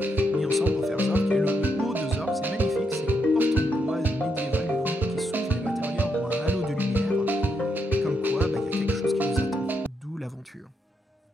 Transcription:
0.00 0.18 D#3 medium
0.00 0.50 G4 medium
0.00 0.34 C5 medium
0.00 shekere medium
0.17 0.49 G4 medium
0.17 shekere medium
0.34 0.49 D#4 medium
0.34 0.83 A4 medium
0.50 0.66 D#4 medium
0.50 0.66 G4 medium
0.50 shekere medium
0.66 0.83 D#4 medium
0.66 1.13 A#4 medium
0.66 shekere medium
0.83 1.30 D5 medium
0.98 1.31 G3 medium
0.98 1.47 C5 medium
0.98 shekere medium
1.14 1.47 G3 medium
1.14 1.63 A#4 medium
1.14 shekere medium
1.31 1.63 G4 medium
1.31 1.46 D5 medium
1.47 1.79 D4 medium
1.47 1.95 D5 medium
1.47 shekere medium
1.63 1.95 C4 medium
1.63 shekere medium
1.79 2.11 C4 medium
1.79 2.28 A5 medium
1.95 2.43 D#5 medium
1.95 shekere soft
2.11 2.42 D#5 medium
2.11 shekere medium
2.27 2.42 C5 medium
2.27 2.76 F5 medium
2.43 2.59 C5 medium
2.43 2.60 D#5 medium
2.43 shekere medium
2.60 3.07 G4 medium
2.60 2.76 C5 medium
2.60 shekere medium
2.76 3.24 F4 medium
2.76 3.22 A#4 medium
2.92 3.24 D#3 medium
2.92 3.40 A4 medium
2.92 shekere medium
3.07 3.40 D#3 medium
3.07 3.56 G4 medium
3.07 shekere medium
3.24 3.56 D#4 medium
3.24 3.39 A#4 medium
3.40 3.72 A#3 medium
3.40 3.88 A#4 medium
3.40 shekere medium
3.56 3.89 C4 medium
3.56 shekere medium
3.72 4.04 C4 medium
3.72 4.21 A5 medium
3.88 4.37 D#5 medium
4.05 4.35 D#5 medium
4.05 shekere medium
4.21 4.36 C5 medium
4.21 4.69 F5 medium
4.37 4.52 C5 medium
4.37 4.53 D#5 medium
4.37 shekere medium
4.53 5.00 A4 medium
4.53 4.69 C5 medium
4.53 shekere medium
4.69 5.18 G4 medium
4.69 5.18 F5 medium
4.85 5.17 F3 medium
4.85 shekere medium
5.01 5.34 F3 medium
5.01 5.50 A4 medium
5.01 shekere medium
5.17 5.50 F4 medium
5.17 5.66 A4 medium
5.34 5.66 C4 medium
5.34 5.82 D#5 medium
5.34 shekere medium
5.50 5.82 A#3 medium
5.50 shekere medium
5.66 5.98 A#3 medium
5.66 6.15 G5 medium
5.82 6.30 D5 medium
5.82 shekere medium
5.98 6.29 D5 medium
5.98 shekere medium
6.14 6.30 A#4 medium
6.14 6.63 D#5 medium
6.30 6.45 A#4 medium
6.30 6.46 D5 medium
6.30 shekere medium
6.46 6.94 A#4 medium
6.46 6.63 A#4 medium
6.46 shekere medium
6.62 7.11 A4 medium
6.62 7.12 G5 medium
6.78 7.11 G3 medium
6.78 shekere medium
6.95 7.27 G3 medium
6.95 7.43 A#4 medium
6.95 shekere medium
7.10 7.43 G4 medium
7.10 7.60 A#4 medium
7.27 7.60 D4 medium
7.27 7.76 F5 medium
7.27 shekere medium
7.43 7.75 D#3 medium
7.43 shekere medium
7.59 7.92 D#3 medium
7.59 8.08 C5 medium
7.76 8.24 G4 medium
7.76 shekere medium
7.91 8.23 G4 medium
7.91 shekere medium
8.07 8.22 D#4 medium
8.07 8.55 A4 medium
8.24 8.39 D#4 medium
8.24 8.40 G4 medium
8.24 shekere medium
8.40 8.56 D#4 medium
8.40 8.87 A#4 medium
8.40 shekere medium
8.56 9.04 A4 medium
8.56 9.04 G5 medium
8.72 9.05 G3 medium
8.72 shekere medium
8.88 9.20 G3 medium
8.88 9.37 A#4 medium
8.88 shekere medium
9.04 9.36 G4 medium
9.04 9.52 A#4 medium
9.20 9.52 D4 medium
9.20 9.68 F5 medium
9.20 shekere medium
9.36 9.68 C4 medium
9.36 shekere medium
9.53 9.85 C4 medium
9.53 9.86 A5 medium
9.69 9.86 D#5 medium
9.69 shekere medium

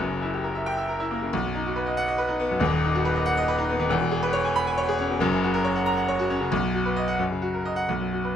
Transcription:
0.00 1.27 F#1 loud
0.00 1.28 F#2 loud
0.11 0.29 C#3 medium
0.22 0.39 E4 medium
0.34 0.50 G4 medium
0.44 0.61 A#4 medium
0.55 0.72 E5 medium
0.66 0.84 G5 loud
0.77 0.95 E5 medium
0.88 1.06 A#4 medium
1.00 1.17 E4 medium
1.11 1.28 A#3 medium
1.22 1.33 C#3 medium
1.33 2.57 B1 loud
1.45 1.61 F#2 medium
1.55 1.72 D#4 medium
1.66 1.82 F#4 medium
1.76 1.92 B4 medium
1.87 2.03 D#5 medium
1.97 2.14 F#5 loud
2.08 2.24 D#5 medium
2.18 2.35 B4 loud
2.29 2.46 D#4 medium
2.40 2.56 B3 loud
2.51 2.61 F#2 medium
2.60 3.85 D#1 loud
2.60 3.86 D#2 loud
2.72 2.89 D#3 medium
2.83 3.00 D#4 medium
2.95 3.11 F#4 loud
3.05 3.22 B4 loud
3.16 3.32 D#5 medium
3.26 3.43 F#5 loud
3.37 3.54 D#5 loud
3.48 3.64 B4 loud
3.58 3.75 D#4 loud
3.69 3.86 B3 loud
3.80 3.90 D#3 loud
3.89 5.16 E1 loud
3.89 5.17 E2 loud
4.01 4.18 B2 medium
4.11 4.29 G#4 loud
4.23 4.40 B4 loud
4.33 4.50 C#5 loud
4.45 4.62 G#5 medium
4.56 4.73 B5 loud
4.67 4.84 G#5 loud
4.78 4.95 C#5 loud
4.88 5.05 G#4 loud
4.99 5.16 C#4 loud
5.10 5.21 B2 medium
5.20 6.48 F#1 loud
5.20 6.48 F#2 loud
5.32 5.49 C#3 medium
5.44 5.60 F#4 loud
5.54 5.71 A#4 loud
5.65 5.82 C#5 loud
5.75 5.93 F#5 medium
5.86 6.04 A#5 loud
5.97 6.14 F#5 loud
6.08 6.26 C#5 loud
6.19 6.36 F#4 loud
6.30 6.48 C#4 loud
6.40 6.52 C#3 medium
6.52 7.17 B1 loud
6.63 6.81 F#2 medium
6.74 6.92 F#4 medium
6.86 7.04 B4 medium
6.96 7.15 D#5 loud
7.08 7.19 F#5 loud
7.19 7.86 F#2 loud
7.31 7.49 C#3 medium
7.42 7.60 F#4 medium
7.54 7.72 A#4 medium
7.65 7.84 D#5 medium
7.76 7.88 F#5 loud
7.89 8.35 B1 loud
8.01 8.19 F#2 medium
8.13 8.31 F#4 medium
8.25 8.35 B4 medium

